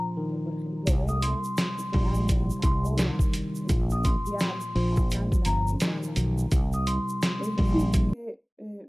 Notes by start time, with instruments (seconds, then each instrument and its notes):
Already playing: tine electric piano A#1 F3
0.17 tine electric piano D#3
0.87 fretless electric bass C2, tine electric piano C2, kick, closed hi-hat, shaker
1.08 vibraphone D#6, shaker
1.22 tine electric piano C2, vibraphone C6, closed hi-hat, shaker
1.44 shaker
1.57 snare, closed hi-hat, shaker
1.79 shaker
1.92 fretless electric bass A#1, tine electric piano G3, kick, open hi-hat
2.14 shaker
2.29 tine electric piano C2, kick, closed hi-hat, shaker
2.50 shaker
2.62 fretless electric bass C2, tine electric piano C2, vibraphone C6, kick, closed hi-hat, shaker
2.85 shaker
2.97 tine electric piano D#3, snare, closed hi-hat, shaker
3.19 kick, shaker
3.33 closed hi-hat, shaker
3.55 shaker
3.67 fretless electric bass A#1, tine electric piano A#2, kick, closed hi-hat, shaker
3.90 vibraphone D#6, shaker
4.04 tine electric piano A#1, vibraphone C6, kick, closed hi-hat, shaker
4.26 shaker
4.39 snare, closed hi-hat, shaker
4.61 shaker
4.75 fretless electric bass A#1, tine electric piano F3, open hi-hat
4.97 kick, shaker
5.11 closed hi-hat, shaker
5.32 kick, shaker
5.45 fretless electric bass G1, vibraphone A#5, closed hi-hat, shaker
5.67 shaker
5.80 tine electric piano D#3, snare, closed hi-hat, shaker
6.03 shaker
6.16 fretless electric bass B1, closed hi-hat, shaker
6.38 shaker
6.52 fretless electric bass C2, tine electric piano C2, kick, closed hi-hat, shaker
6.73 vibraphone D#6, shaker
6.86 tine electric piano C2, vibraphone C6, closed hi-hat, shaker
7.09 shaker
7.22 snare, closed hi-hat, shaker
7.43 shaker
7.57 fretless electric bass A#1, tine electric piano G3, kick, open hi-hat
7.79 shaker
7.93 tine electric piano C2, kick, closed hi-hat, shaker